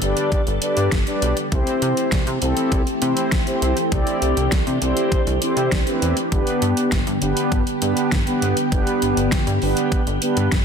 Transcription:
Already playing: string machine D3 G3 B3 A4
0.02 analog synth bass G1, analog polysynth D4 G4 B4 D5, closed hi-hat
0.17 closed hi-hat
0.32 kick, closed hi-hat
0.47 analog synth bass G1, closed hi-hat
0.62 analog polysynth D4 G4 B4 D5, closed hi-hat
0.77 analog synth bass G2, closed hi-hat
0.92 analog synth bass G1, kick, snare, closed hi-hat
1.07 analog polysynth D4 G4 B4 D5, closed hi-hat
1.22 analog synth bass B1, closed hi-hat
1.37 closed hi-hat
1.52 analog synth bass C2, string machine E3 A3 C4 G4, analog polysynth C4 E4 G4 C5, kick, closed hi-hat
1.67 closed hi-hat
1.82 analog synth bass C3, closed hi-hat
1.97 closed hi-hat
2.12 analog synth bass C2, kick, snare, closed hi-hat
2.27 analog synth bass C3, closed hi-hat
2.42 analog synth bass C2, analog polysynth C4 E4 G4 A4, closed hi-hat
2.57 closed hi-hat
2.72 analog synth bass C2, kick, closed hi-hat
2.87 closed hi-hat
3.02 analog synth bass C3, analog polysynth C4 E4 G4 C5, closed hi-hat
3.17 closed hi-hat
3.32 analog synth bass C2, kick, snare, closed hi-hat
3.47 analog polysynth C4 E4 G4 C5, closed hi-hat
3.62 analog synth bass C2, closed hi-hat
3.77 closed hi-hat
3.92 analog synth bass C2, analog polysynth C4 E4 G4 D5, string machine D4, kick, closed hi-hat
4.07 closed hi-hat
4.22 analog synth bass C2, closed hi-hat
4.37 analog synth bass C2, closed hi-hat
4.52 analog synth bass C2, kick, snare, closed hi-hat
4.67 analog synth bass C3, closed hi-hat
4.82 analog synth bass C2, analog polysynth C4 E4 G4 C5, closed hi-hat
4.97 closed hi-hat
5.12 kick, closed hi-hat
5.27 analog synth bass C2, closed hi-hat
5.42 analog polysynth C4 E4 G4 C5, closed hi-hat
5.57 analog synth bass C3, closed hi-hat
5.72 analog synth bass C2, kick, snare, closed hi-hat
5.87 analog polysynth C4 E4 G4 B4, closed hi-hat
6.02 analog synth bass E2, closed hi-hat
6.17 closed hi-hat
6.32 analog synth bass G1, string machine D3 G3 B3 G4, analog polysynth B3 D4 G4 B4, kick, closed hi-hat
6.47 closed hi-hat
6.62 analog synth bass G2, closed hi-hat
6.77 closed hi-hat
6.92 analog synth bass G1, kick, snare, closed hi-hat
7.07 analog synth bass G2, closed hi-hat
7.22 analog synth bass G1, analog polysynth B3 D4 G4 B4, closed hi-hat
7.37 closed hi-hat
7.52 analog synth bass G1, kick, closed hi-hat
7.67 closed hi-hat
7.82 analog synth bass G2, analog polysynth B3 D4 G4 B4, closed hi-hat
7.97 closed hi-hat
8.12 analog synth bass G1, kick, snare, closed hi-hat
8.27 analog polysynth B3 D4 G4 B4, closed hi-hat
8.42 analog synth bass G1, closed hi-hat
8.57 closed hi-hat
8.72 analog synth bass G1, analog polysynth B3 D4 G4 B4, kick, closed hi-hat
8.87 closed hi-hat
9.02 analog synth bass G1, closed hi-hat
9.17 analog synth bass G1, closed hi-hat
9.32 analog synth bass G1, kick, snare, closed hi-hat
9.47 analog synth bass G2, closed hi-hat
9.62 analog synth bass G1, analog polysynth B3 D4 G4 B4, open hi-hat
9.77 closed hi-hat
9.92 kick, closed hi-hat
10.07 analog synth bass G1, closed hi-hat
10.22 analog polysynth B3 D4 G4 B4, closed hi-hat
10.37 analog synth bass G2, closed hi-hat
10.52 analog synth bass G1, kick, snare, closed hi-hat

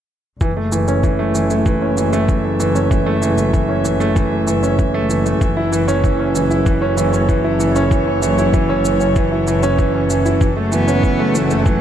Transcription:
0.41 double bass section F#1, grand piano E3, string section F#3, kick, shaker
0.57 grand piano A3
0.65 string section F#4
0.72 grand piano E3, shaker
0.88 grand piano C#4, string section E5, shaker
1.03 grand piano E3, kick, shaker
1.11 string section A4
1.19 grand piano A3
1.35 grand piano E3, shaker
1.50 grand piano A3, shaker
1.66 grand piano E3, kick, shaker
1.82 grand piano C#4
1.97 grand piano E3, shaker
2.13 grand piano A3, shaker
2.28 grand piano E3, kick, shaker
2.44 grand piano A3
2.60 grand piano E3, shaker
2.75 grand piano C#4, shaker
2.91 grand piano E3, kick, shaker
3.06 grand piano A3
3.22 grand piano E3, shaker
3.37 grand piano A3, shaker
3.53 grand piano E3, kick, shaker
3.69 grand piano C#4
3.85 grand piano E3, shaker
4.00 grand piano A3, shaker
4.16 grand piano E3, kick, shaker
4.32 grand piano A3
4.47 grand piano E3, shaker
4.63 grand piano C#4, shaker
4.79 grand piano E3, kick, shaker
4.94 grand piano A3
5.10 grand piano E3, shaker
5.26 grand piano A3, shaker
5.41 double bass section F#1, grand piano E3, kick, shaker
5.57 grand piano E4
5.72 grand piano E3, shaker
5.88 grand piano C#4, shaker
6.04 grand piano E3, kick, shaker
6.19 grand piano C#4
6.35 grand piano E3, shaker
6.45 string section C#5
6.51 grand piano E4, shaker
6.66 grand piano E3, kick, shaker
6.82 grand piano C#4
6.97 grand piano E3, shaker
7.13 grand piano C#4, shaker
7.29 grand piano E3, kick, shaker
7.44 grand piano E4
7.60 grand piano E3, shaker
7.76 grand piano C#4, shaker
7.91 grand piano E3, kick, shaker
8.07 grand piano C#4
8.22 grand piano E3, shaker
8.38 grand piano E4, shaker
8.54 grand piano E3, kick, shaker
8.69 grand piano C#4
8.85 grand piano E3, shaker
9.00 grand piano C#4, shaker
9.16 grand piano E3, kick, shaker
9.32 grand piano E4
9.47 grand piano E3, shaker
9.63 grand piano C#4, shaker
9.78 grand piano E3, kick, shaker
9.94 grand piano C#4
10.10 grand piano E3, shaker
10.26 grand piano E4, shaker
10.41 double bass section F#1, grand piano E3, kick, shaker
10.57 grand piano A3
10.72 grand piano E3, cello B3, shaker
10.88 grand piano C#4, shaker
11.03 grand piano E3, kick, shaker
11.19 grand piano A3, string section F#5
11.35 grand piano E3, cello A3, shaker
11.50 grand piano A3, shaker
11.66 grand piano E3, cello F#3, kick, shaker

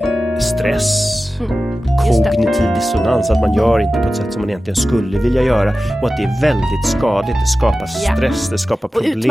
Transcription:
0.03 upright bass D#2, grand piano A#3 D#4 F4 F#4 C#5, vibraphone D#5
0.39 upright bass A#1
0.64 grand piano A#3 D#4 F#4 G#4 D#5
0.75 upright bass G#1
1.12 upright bass F#1
1.48 upright bass A#1, grand piano A#3 D4 F4 G4 C5
1.84 upright bass C2, vibraphone F5
2.13 vibraphone D5
2.22 upright bass D2
2.45 grand piano A#3 D4 F4 G4 C5
2.58 upright bass F2, vibraphone F5
2.82 muted upright bass stroke
2.94 upright bass E2, grand piano G3 D4 E4 F#4 B4, vibraphone E5
3.30 upright bass D2
3.35 vibraphone F#5
3.58 vibraphone F5
3.67 upright bass C#2
3.93 grand piano G#3 B3 D#4 F4 A#4
4.03 upright bass G#2
4.28 muted upright bass stroke
4.40 upright bass F#2
4.76 upright bass C#2, grand piano G#3 A#3 C#4 F4
5.00 muted upright bass stroke
5.12 upright bass F#1, grand piano A#4
5.40 grand piano B4
5.49 upright bass G#1
5.53 grand piano C#5
5.74 grand piano D5
5.85 upright bass C#2
5.90 grand piano E5
6.10 grand piano F#5
6.22 upright bass B1, grand piano G5
6.50 grand piano A5
6.59 upright bass F#1, grand piano A#5
6.84 grand piano A#3 C#4 D4 E4 C#5
6.95 upright bass A#1, grand piano E5
7.23 grand piano G#5
7.32 upright bass B1, grand piano A5
7.61 grand piano G#5
7.68 upright bass E2
7.73 grand piano F#5
7.94 grand piano E5
8.05 upright bass D2
8.09 grand piano D5
8.29 grand piano A3 C#4 D4 E4
8.41 upright bass F#2

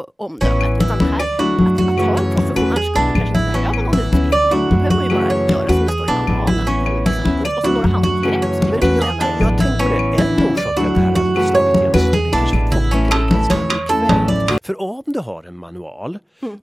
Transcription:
0.41 upright bass A1, nylon-string guitar E3 B3 C#4 E4, cuban tres C#4, high conga
0.61 high conga, claves
0.80 cuban tres E4, high conga
1.00 upright bass D2, nylon-string guitar B3 C#4 E4, high conga
1.19 cuban tres D5, muted nylon-string guitar stroke, high conga, claves
1.39 nylon-string guitar F#3 A3 D4 E4, cuban tres F#4, high conga
1.59 upright bass F#2, nylon-string guitar F#3 A3 D4 E4, high conga
1.78 cuban tres F#4, high conga
1.97 nylon-string guitar C#3 E3 A3 C#4 F#4, high conga, claves
2.17 cuban tres C#5, high conga
2.37 high conga
2.56 upright bass E2, nylon-string guitar E3 A3 C#4 F#4, cuban tres B4, high conga, claves
2.76 cuban tres G#4, muted nylon-string guitar stroke, high conga
2.95 upright bass B1, nylon-string guitar D3 G#3 B3 E4, cuban tres D4, high conga
3.14 upright bass A1, nylon-string guitar D3 G#3 B3 E4, high conga, claves
3.35 cuban tres E4, high conga
3.54 nylon-string guitar E3 B3 C#4 E4, cuban tres C#4, high conga
3.73 high conga, claves
3.93 cuban tres E4, high conga
4.12 upright bass D2, nylon-string guitar B3 C#4 E4, high conga
4.32 cuban tres D5, muted nylon-string guitar stroke, high conga, claves
4.51 nylon-string guitar F#3 A3 D4 E4, cuban tres F#4, high conga
4.71 upright bass F#2, nylon-string guitar F#3 A3 D4 E4, high conga
4.90 cuban tres F#4, high conga
5.10 nylon-string guitar C#3 E3 A3 C#4 F#4, high conga, claves
5.30 cuban tres C#5, high conga
5.49 high conga
5.69 upright bass E2, nylon-string guitar E3 A3 C#4 F#4, cuban tres B4, high conga, claves
5.88 cuban tres G#4, muted nylon-string guitar stroke, high conga
6.08 upright bass B1, nylon-string guitar D3 G#3 B3 E4, cuban tres D4, high conga
6.27 upright bass A1, nylon-string guitar D3 G#3 B3 E4, high conga, claves
6.47 cuban tres E4, high conga
6.66 nylon-string guitar E3 B3 C#4 E4, cuban tres C#4, high conga
6.86 high conga, claves
7.06 cuban tres E4, high conga
7.25 upright bass D2, nylon-string guitar B3 C#4 E4, high conga
7.45 cuban tres D5, muted nylon-string guitar stroke, high conga, claves
7.64 nylon-string guitar F#3 A3 D4 E4, cuban tres F#4, high conga
7.84 upright bass F#2, nylon-string guitar F#3 A3 D4 E4, high conga
8.03 cuban tres F#4, high conga
8.23 nylon-string guitar C#3 E3 A3 C#4 F#4, high conga, claves
8.42 cuban tres C#5, high conga
8.62 high conga
8.82 upright bass E2, nylon-string guitar E3 A3 C#4 F#4, cuban tres B4, high conga, claves
9.01 cuban tres G#4, muted nylon-string guitar stroke, high conga
9.21 nylon-string guitar D3 G#3 B3 E4, cuban tres D4, high conga
9.40 upright bass A1, nylon-string guitar D3 G#3 B3 E4, high conga, claves
9.59 cuban tres E4, high conga
9.79 nylon-string guitar E3 B3 C#4 E4, cuban tres C#4, high conga
9.99 high conga, claves
10.18 cuban tres E4, high conga
10.38 upright bass D2, nylon-string guitar B3 C#4 E4, high conga
10.57 cuban tres D5, muted nylon-string guitar stroke, high conga, claves
10.77 nylon-string guitar F#3 A3 D4 E4, cuban tres F#4, high conga
10.96 upright bass F#2, nylon-string guitar F#3 A3 D4 E4, high conga
11.15 cuban tres F#4, high conga
11.35 nylon-string guitar C#3 E3 A3 C#4 F#4, high conga, claves
11.55 cuban tres C#5, high conga
11.74 high conga
11.94 upright bass E2, nylon-string guitar E3 A3 C#4 F#4, cuban tres B4, high conga, claves
12.13 cuban tres G#4, muted nylon-string guitar stroke, high conga
12.32 upright bass B1, nylon-string guitar D3 G#3 B3 E4, cuban tres D4
12.52 upright bass A1, nylon-string guitar D3 G#3 B3 E4, claves
12.72 cuban tres E4, low conga
12.91 nylon-string guitar E3 A3 C#4 E4, cuban tres C#4, high conga
13.11 nylon-string guitar A3 C#4 E4, cuban tres A4, high conga, high timbale, claves
13.31 nylon-string guitar E3 A3 C#4 E4, high conga, low timbale
13.50 upright bass E2, cuban tres C#5, high conga, high timbale
13.70 muted nylon-string guitar stroke, high conga, high timbale, claves
13.89 nylon-string guitar A3 C#4 E4, cuban tres A4, high conga
14.09 upright bass A1, nylon-string guitar E3 A3 C#4 E4, high conga, high timbale, low timbale
14.28 nylon-string guitar A3 C#4 E4, cuban tres D5, high conga
14.48 nylon-string guitar D3 A3 D4 F#4, high conga, high timbale, claves

